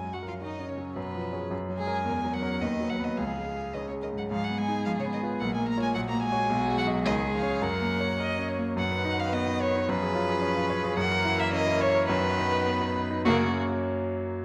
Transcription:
Already playing: grand piano F#2, cello G#3, violin G#5
0.04 grand piano F#3
0.13 cello F#3, violin F#4 F#5
0.23 cello F3, grand piano A#4
0.28 violin F4 F5
0.41 cello D#3, violin D#4 D#5, grand piano F#4
0.59 grand piano C#4
0.69 cello C#3, violin C#4 C#5
0.78 grand piano F#3
0.96 grand piano F#2, cello B2, violin B3 B4
1.15 grand piano F3
1.33 grand piano C#4 G#4
1.51 grand piano F#2
1.69 grand piano F#3
1.78 cello G#3, violin G#4 G#5
1.87 grand piano C#4 A#4
2.05 grand piano E2, violin A#4
2.24 grand piano F#3
2.34 cello F#3, violin F#5
2.42 grand piano C#4 A#4
2.61 grand piano D#2, cello D#3, violin B4 D#5
2.80 grand piano F#3
2.90 cello F#3, violin F#5
2.99 grand piano B3 B4
3.04 cello D#3, violin D#5
3.18 grand piano C#2, cello F3, violin G#4 F5
3.37 grand piano G#3
3.56 grand piano G#4
3.73 cello D#3, grand piano C#4, violin B4 D#5
3.88 cello C#3, violin C#5
3.93 grand piano G#3
4.01 cello D#3, violin A#4 D#5
4.13 grand piano G#2, cello F#3
4.18 violin F#5
4.30 grand piano G#2, cello F3, violin G#4 F5
4.43 cello F#3, violin F#5
4.50 grand piano B3
4.58 cello G#3, violin G#5
4.68 grand piano D#4 G#4
4.85 grand piano G#2, cello F3, violin F5
5.00 cello C#3, violin C#5
5.05 grand piano B3
5.13 cello D#3, violin D#5
5.23 grand piano F4 B4
5.40 grand piano A#1, cello F#3, violin A#4 F#5
5.53 cello G#3, violin G#5
5.59 grand piano A#3
5.68 cello A#3, violin A#5
5.77 grand piano F4 C#5
5.81 cello G#3, violin G#5
5.94 grand piano A#1, cello F#3, violin F#4 F#5
6.07 cello A#3, violin A#5
6.13 grand piano A#3
6.21 cello G#3, violin G#5
6.32 grand piano F#4 C#5
6.49 grand piano B1, violin F#4
6.68 grand piano G#3
6.76 cello F#3, violin F#5
6.87 grand piano F#4 D#5
7.05 grand piano C#2, cello D#3, violin G#4 D#5
7.24 grand piano G#3
7.34 cello F3, violin F5
7.42 grand piano C#4 C#5
7.62 grand piano F#2, cello F#3, violin A#4 F#5
7.81 grand piano A#3
8.00 grand piano C#5
8.20 grand piano A#4, violin D#5
8.39 grand piano C#4
8.49 violin C#5
8.58 grand piano A#3
8.77 grand piano F#2, cello D#3, violin B3 F#5
8.91 grand piano B4
9.05 grand piano D#4
9.18 grand piano B4, violin F5
9.32 grand piano B3, violin D#5
9.47 grand piano D#4
9.60 grand piano B4, violin C#5
9.75 grand piano D#4
9.89 grand piano F#2, cello F3, violin C#4 B4
10.02 grand piano G#4
10.15 grand piano F4
10.29 grand piano G#4
10.42 grand piano C#4
10.57 grand piano F4
10.70 grand piano C#5
10.84 grand piano G#4
10.97 grand piano F#2, cello E3, violin A#3 F#5
11.11 grand piano A#4
11.25 grand piano E4
11.38 grand piano A#4, violin E5
11.52 grand piano C#4, violin D#5
11.67 grand piano E4
11.80 grand piano C#5, violin C#5
11.95 grand piano A#4
12.09 grand piano F#2, cello D#3, violin B3 B4
12.23 grand piano B4
12.38 grand piano D#4
12.52 grand piano B4
12.66 grand piano B3
12.81 grand piano D#4
12.96 grand piano B4
13.11 grand piano D#4
13.25 grand piano F#2 F#3 A#3 C#4 C#5, cello C#3, violin A#3 F#4

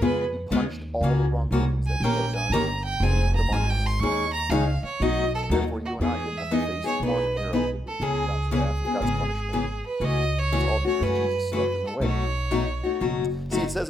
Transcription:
0.01 upright bass F2, steel-string acoustic guitar C#3 G#3 B3 F4 G#4, fiddle B4
0.51 upright bass D#2, steel-string acoustic guitar C#3 G#3 B3 F4 G#4
1.01 upright bass C#2, steel-string acoustic guitar C#3 F3 A#3 C#4 F#4
1.51 upright bass C2, steel-string acoustic guitar C#3 F3 A#3 C#4 F#4
1.87 fiddle G#5
2.00 upright bass A#1, steel-string acoustic guitar D#3 A#3 C#4 G4, fiddle G5
2.05 steel-string acoustic guitar A#4
2.35 fiddle G#5
2.50 upright bass G1, steel-string acoustic guitar D#3 A#3 C#4 G4 A#4, fiddle A#5
2.84 fiddle G5
3.00 upright bass F1, steel-string acoustic guitar F3 C4 D#4 G#4, fiddle G#5
3.35 fiddle A#5
3.50 upright bass G#1, steel-string acoustic guitar F3 C4 D#4 G#4, fiddle G#5
3.69 fiddle G5
3.86 fiddle C6
4.00 upright bass D#2, steel-string acoustic guitar D#3 G#3 C#4 D#4 G#4, fiddle C#6
4.33 fiddle A#5
4.49 upright bass C#2, steel-string acoustic guitar D#3 G#3 C#4 D#4 G#4, fiddle F5
4.83 fiddle C#5, muted upright bass stroke
5.00 upright bass B1, steel-string acoustic guitar B2 F#3 A3 D#4 F#4, fiddle D#5
5.34 fiddle A4
5.50 upright bass D#2, steel-string acoustic guitar B2 F#3 A3 D#4 F#4
5.86 fiddle F#4
6.00 upright bass E2, steel-string acoustic guitar E3 B3 D#4 G#4, fiddle G#4
6.37 fiddle E5
6.51 steel-string acoustic guitar E3 B3 D#4 G#4, fiddle D#5
6.84 steel-string acoustic guitar B3 D#4 G#4, fiddle C#5
7.00 upright bass B1, steel-string acoustic guitar E3 B3 D#4 G#4
7.04 fiddle B4
7.37 fiddle D#5
7.53 steel-string acoustic guitar E3 B3 D#4 G#4, fiddle B4
7.87 fiddle A4
8.00 upright bass C#2, steel-string acoustic guitar C#3 E3 B3 C#4 G#4, fiddle G#4
8.51 steel-string acoustic guitar C#3 E3 B3 C#4 G#4, fiddle G#4
8.85 steel-string acoustic guitar B3 C#4 G#4
9.01 upright bass G#1, steel-string acoustic guitar C#3 E3 B3 C#4 G#4
9.53 steel-string acoustic guitar C#3 E3 B3 C#4 G#4
9.86 fiddle B4
10.00 upright bass C#2, steel-string acoustic guitar C#3 E3 A3 C#4 F#4, fiddle D#5
10.39 fiddle C#5
10.52 steel-string acoustic guitar C#3 E3 A3 C#4 F#4
10.85 steel-string acoustic guitar A3 C#4 F#4, fiddle C#5
11.01 upright bass F#2, steel-string acoustic guitar C#3 E3 A3 C#4 F#4, fiddle B4
11.52 steel-string acoustic guitar C#3 E3 A3 C#4 F#4, fiddle B4
11.87 fiddle A4
12.00 upright bass B1, steel-string acoustic guitar B2 F#3 A3 D#4 F#4
12.05 fiddle C#5
12.51 steel-string acoustic guitar B2 F#3 A3 D#4 F#4
12.83 steel-string acoustic guitar A3 D#4 F#4
13.00 upright bass F#1, steel-string acoustic guitar B2 F#3 A3 D#4 F#4
13.51 steel-string acoustic guitar B2 F#3 A3 D#4 F#4

